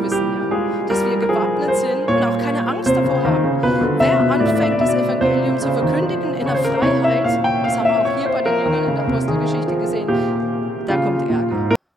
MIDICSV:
0, 0, Header, 1, 2, 480
1, 0, Start_track
1, 0, Key_signature, -4, "minor"
1, 0, Tempo, 778210
1, 1288, Time_signature, 4, 2, 24, 8
1, 2719, Tempo, 810811
1, 7068, End_track
2, 0, Start_track
2, 0, Title_t, "Grand piano"
2, 0, Program_c, 0, 0
2, 0, Note_on_c, 0, 55, 52
2, 0, Note_on_c, 0, 64, 33
2, 0, Note_on_c, 0, 70, 76
2, 72, Note_on_c, 0, 67, 69
2, 78, Note_off_c, 0, 70, 0
2, 183, Note_off_c, 0, 55, 0
2, 295, Note_off_c, 0, 64, 0
2, 315, Note_on_c, 0, 68, 66
2, 317, Note_on_c, 0, 56, 52
2, 317, Note_on_c, 0, 65, 34
2, 318, Note_off_c, 0, 67, 0
2, 492, Note_off_c, 0, 56, 0
2, 523, Note_off_c, 0, 68, 0
2, 556, Note_on_c, 0, 70, 64
2, 558, Note_on_c, 0, 55, 56
2, 728, Note_off_c, 0, 70, 0
2, 734, Note_off_c, 0, 55, 0
2, 754, Note_on_c, 0, 70, 61
2, 795, Note_on_c, 0, 68, 68
2, 797, Note_on_c, 0, 53, 50
2, 800, Note_off_c, 0, 70, 0
2, 1037, Note_on_c, 0, 72, 72
2, 1042, Note_off_c, 0, 68, 0
2, 1148, Note_off_c, 0, 53, 0
2, 1261, Note_off_c, 0, 65, 0
2, 1283, Note_off_c, 0, 72, 0
2, 1283, Note_on_c, 0, 73, 85
2, 1285, Note_on_c, 0, 46, 64
2, 1286, Note_on_c, 0, 65, 39
2, 1629, Note_off_c, 0, 46, 0
2, 1690, Note_off_c, 0, 73, 0
2, 1763, Note_on_c, 0, 48, 55
2, 1764, Note_on_c, 0, 72, 77
2, 1877, Note_off_c, 0, 48, 0
2, 1877, Note_on_c, 0, 49, 53
2, 1993, Note_off_c, 0, 49, 0
2, 2002, Note_on_c, 0, 51, 60
2, 2115, Note_off_c, 0, 51, 0
2, 2121, Note_on_c, 0, 49, 53
2, 2168, Note_off_c, 0, 72, 0
2, 2215, Note_off_c, 0, 65, 0
2, 2234, Note_off_c, 0, 49, 0
2, 2240, Note_on_c, 0, 65, 39
2, 2240, Note_on_c, 0, 71, 79
2, 2242, Note_on_c, 0, 47, 56
2, 2351, Note_on_c, 0, 50, 52
2, 2354, Note_off_c, 0, 47, 0
2, 2442, Note_off_c, 0, 71, 0
2, 2467, Note_on_c, 0, 76, 75
2, 2468, Note_off_c, 0, 50, 0
2, 2469, Note_on_c, 0, 48, 52
2, 2587, Note_off_c, 0, 48, 0
2, 2589, Note_on_c, 0, 47, 59
2, 2708, Note_off_c, 0, 47, 0
2, 2713, Note_off_c, 0, 76, 0
2, 2713, Note_on_c, 0, 74, 56
2, 2715, Note_on_c, 0, 45, 54
2, 2760, Note_on_c, 0, 76, 50
2, 2763, Note_off_c, 0, 74, 0
2, 2804, Note_on_c, 0, 74, 54
2, 2809, Note_off_c, 0, 76, 0
2, 2850, Note_on_c, 0, 76, 57
2, 2855, Note_off_c, 0, 74, 0
2, 2885, Note_off_c, 0, 45, 0
2, 2899, Note_on_c, 0, 74, 56
2, 2902, Note_off_c, 0, 76, 0
2, 2948, Note_on_c, 0, 47, 54
2, 2950, Note_off_c, 0, 74, 0
2, 2956, Note_on_c, 0, 76, 58
2, 3003, Note_off_c, 0, 76, 0
2, 3003, Note_on_c, 0, 74, 62
2, 3121, Note_off_c, 0, 47, 0
2, 3168, Note_off_c, 0, 65, 0
2, 3192, Note_off_c, 0, 74, 0
2, 3192, Note_on_c, 0, 65, 35
2, 3194, Note_on_c, 0, 72, 79
2, 3195, Note_on_c, 0, 48, 56
2, 3367, Note_off_c, 0, 48, 0
2, 3434, Note_on_c, 0, 49, 51
2, 3547, Note_off_c, 0, 49, 0
2, 3554, Note_on_c, 0, 51, 51
2, 3666, Note_off_c, 0, 51, 0
2, 3677, Note_on_c, 0, 53, 50
2, 3847, Note_off_c, 0, 53, 0
2, 3908, Note_on_c, 0, 49, 48
2, 3932, Note_off_c, 0, 72, 0
2, 3934, Note_on_c, 0, 73, 58
2, 3983, Note_on_c, 0, 72, 60
2, 3987, Note_off_c, 0, 73, 0
2, 4039, Note_off_c, 0, 72, 0
2, 4044, Note_on_c, 0, 70, 60
2, 4081, Note_off_c, 0, 49, 0
2, 4096, Note_off_c, 0, 70, 0
2, 4101, Note_on_c, 0, 72, 58
2, 4125, Note_off_c, 0, 65, 0
2, 4145, Note_on_c, 0, 48, 50
2, 4146, Note_on_c, 0, 73, 74
2, 4147, Note_on_c, 0, 64, 33
2, 4152, Note_off_c, 0, 72, 0
2, 4267, Note_off_c, 0, 73, 0
2, 4279, Note_on_c, 0, 76, 65
2, 4320, Note_off_c, 0, 48, 0
2, 4394, Note_off_c, 0, 76, 0
2, 4398, Note_on_c, 0, 77, 69
2, 4399, Note_on_c, 0, 46, 45
2, 4514, Note_off_c, 0, 77, 0
2, 4516, Note_on_c, 0, 79, 75
2, 4633, Note_off_c, 0, 79, 0
2, 4633, Note_on_c, 0, 77, 70
2, 4752, Note_off_c, 0, 77, 0
2, 4757, Note_on_c, 0, 76, 65
2, 4874, Note_off_c, 0, 76, 0
2, 4876, Note_on_c, 0, 73, 59
2, 4916, Note_off_c, 0, 46, 0
2, 4994, Note_off_c, 0, 73, 0
2, 4997, Note_on_c, 0, 72, 57
2, 5087, Note_off_c, 0, 64, 0
2, 5115, Note_off_c, 0, 72, 0
2, 5115, Note_on_c, 0, 65, 32
2, 5116, Note_on_c, 0, 70, 74
2, 5118, Note_on_c, 0, 53, 50
2, 5230, Note_off_c, 0, 53, 0
2, 5233, Note_on_c, 0, 51, 47
2, 5348, Note_off_c, 0, 51, 0
2, 5360, Note_on_c, 0, 49, 48
2, 5472, Note_off_c, 0, 49, 0
2, 5481, Note_on_c, 0, 48, 48
2, 5524, Note_off_c, 0, 70, 0
2, 5592, Note_off_c, 0, 48, 0
2, 5603, Note_on_c, 0, 51, 47
2, 5603, Note_on_c, 0, 68, 53
2, 5773, Note_off_c, 0, 51, 0
2, 5839, Note_on_c, 0, 53, 48
2, 6010, Note_off_c, 0, 53, 0
2, 6053, Note_off_c, 0, 65, 0
2, 6078, Note_on_c, 0, 65, 35
2, 6079, Note_off_c, 0, 68, 0
2, 6079, Note_on_c, 0, 67, 66
2, 6080, Note_on_c, 0, 46, 48
2, 6422, Note_off_c, 0, 46, 0
2, 6546, Note_off_c, 0, 65, 0
2, 6554, Note_off_c, 0, 67, 0
2, 6555, Note_on_c, 0, 65, 68
2, 6559, Note_on_c, 0, 49, 50
2, 6732, Note_off_c, 0, 49, 0
2, 6797, Note_on_c, 0, 46, 51
2, 6913, Note_off_c, 0, 46, 0
2, 6924, Note_on_c, 0, 44, 51
2, 6969, Note_off_c, 0, 65, 0
2, 7038, Note_off_c, 0, 44, 0
2, 7039, Note_on_c, 0, 46, 61
2, 7039, Note_on_c, 0, 70, 82
2, 7041, Note_on_c, 0, 64, 38
2, 7068, Note_off_c, 0, 46, 0
2, 7068, Note_off_c, 0, 64, 0
2, 7068, Note_off_c, 0, 70, 0
2, 7068, End_track
0, 0, End_of_file